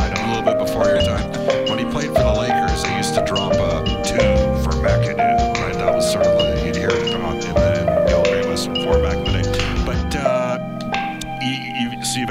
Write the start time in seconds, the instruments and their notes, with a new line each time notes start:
Already playing: harp D#3 A#3, analog synth pad D#3 A#3 C4 G4, felt piano G5, synth texture G5
0.00 harp G3, cabasa
0.16 harp A#2, finger snap, cabasa
0.32 harp A#3, cabasa
0.47 harp A#2, felt piano D#5
0.66 harp D#3, cabasa
0.81 harp A#2, felt piano D5, cabasa
1.00 upright bass F2, harp G3, cabasa, claves
1.16 harp A#2, kick
1.34 harp A#3, cabasa
1.48 harp A#2, felt piano C5, finger snap, cabasa
1.67 harp D#3, cabasa, claves
1.84 harp A#3
2.01 harp G3, cabasa
2.16 upright bass C2, harp A#2, analog synth pad D3, felt piano D#5, kick, cabasa
2.34 harp A#3, cabasa
2.50 harp A#2, felt piano G5
2.68 harp D#3, kick, cabasa
2.85 harp A#2, finger snap, cabasa
3.02 harp G3, cabasa
3.17 harp A#2, felt piano D#5
3.36 harp A#3, cabasa, claves
3.50 upright bass G1, harp A#2, felt piano D5, cabasa
3.69 harp D#3, cabasa
3.86 upright bass G1, harp A#3, kick, claves
4.03 harp G3, cabasa
4.18 upright bass C2, harp A#2, felt piano C5, finger snap, cabasa
4.36 harp A#3, kick, cabasa
4.54 harp A#2
4.71 harp D#3, cabasa
4.85 upright bass A#1, harp A#2, analog synth pad D3 G#3 F4, felt piano D5, kick, cabasa
5.04 harp G#3, cabasa
5.19 harp A#2, felt piano F5
5.38 harp A#3, kick, cabasa
5.55 harp A#2, finger snap, cabasa
5.72 harp F3, cabasa
5.88 harp A#3, felt piano D#5
6.05 harp G#3, cabasa
6.21 harp A#2, felt piano D5, cabasa
6.39 upright bass D2, harp A#3, cabasa, claves
6.56 harp A#2, kick
6.73 harp F3, cabasa
6.88 harp A#2, felt piano A#4, finger snap, cabasa
6.95 cabasa
6.99 cabasa
7.04 harp G#3, cabasa, claves
7.08 cabasa
7.23 harp A#2
7.40 harp A#3, cabasa
7.56 upright bass G1, harp B2, analog synth pad G3 B3, felt piano D5, kick, cabasa
7.74 harp F3, cabasa
7.88 harp B3, felt piano D#5
7.96 felt piano D5
8.05 harp G3, felt piano C5, kick, cabasa
8.13 felt piano D5
8.23 harp B2, felt piano B4, finger snap, cabasa
8.41 harp B3, cabasa
8.58 harp B2
8.75 harp F3, claves
8.90 upright bass D2, harp B2, felt piano B4, cabasa
9.09 harp G3, cabasa
9.25 upright bass G1, harp B2, kick, claves
9.42 harp B3, cabasa
9.59 harp B2, finger snap, cabasa
9.76 harp F3, kick, cabasa
9.93 upright bass D2, harp B3, kick
10.10 harp G3, cabasa
10.25 analog synth pad C3 G3 A#3 D#4, felt piano D#5, synth texture G5
10.92 felt piano G5, finger snap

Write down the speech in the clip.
bit, I don't. a little bit before your time. when he played for the Lakers, they used to drop a two for McAdoo. Right. That was sort of the you'd hear it on in the in the old Great Western Forum back in the day. But uh, you, you so you've